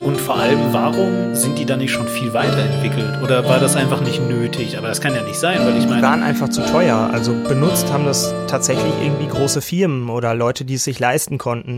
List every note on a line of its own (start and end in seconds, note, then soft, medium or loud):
0.00 0.35 C3 medium
0.00 0.34 G3 soft
0.00 0.37 C4 soft
0.00 0.16 F4 medium
0.15 0.41 G4 medium
0.34 2.41 A#2 medium
0.34 2.40 G3 soft
0.38 2.43 A#3 soft
0.38 2.43 D4 soft
0.38 0.93 A4 medium
0.93 1.44 A#4 medium
1.43 1.87 C5 medium
1.94 2.39 D5 medium
2.39 3.45 C#3 medium
2.39 3.46 G3 medium
2.39 3.47 A3 soft
2.45 3.48 E4 soft
2.45 2.74 E5 medium
2.72 2.99 G5 medium
3.00 3.26 F5 medium
3.25 3.52 C#5 medium
3.44 5.52 D3 soft
3.44 5.53 F3 soft
3.48 5.54 A3 soft
3.48 5.56 D4 soft
3.52 3.79 A4 medium
3.79 4.05 C5 medium
4.05 4.57 A#4 medium
4.57 5.01 C5 medium
5.09 5.61 D5 medium
5.52 6.56 G2 medium
5.52 6.58 G3 soft
5.52 6.59 A#3 soft
5.58 6.61 D4 soft
5.58 6.05 E5 medium
6.13 6.65 F5 medium
6.57 7.63 G2 medium
6.57 7.64 G3 soft
6.57 7.65 A#3 soft
6.63 7.66 E4 soft
6.63 7.18 A4 medium
7.17 7.44 A#4 medium
7.45 7.71 D5 medium
7.63 8.71 A2 soft
7.63 8.72 F3 soft
7.63 8.73 A3 soft
7.68 8.74 D4 soft
7.68 8.16 C5 medium
8.24 8.70 D5 medium
8.72 9.56 A2 soft
8.72 9.56 E3 soft
8.72 9.56 G3 soft
8.77 9.56 A3 soft
8.77 9.26 C#5 medium
9.35 9.56 E4 medium